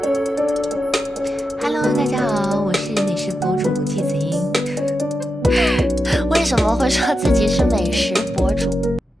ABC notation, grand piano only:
X:1
M:4/4
L:1/16
Q:1/4=133
K:Bm
V:1 name="Grand piano"
[Cc]3 [Dd]3 [Cc]4 [Cc]4 [^A,^A]2 | [B,B]3 [Cc]3 [Dd]4 [Dd]4 [Ff]2 | [B,B]3 [Cc]3 [Dd]2 [B,B]2 [Cc]2 [Dd]4 | [B,B]3 [Cc]3 [Dd]4 [Dd]4 [Ff]2 |
[Cc]3 [Dd]3 [Cc]4 [Cc]4 [^A,^A]2 |]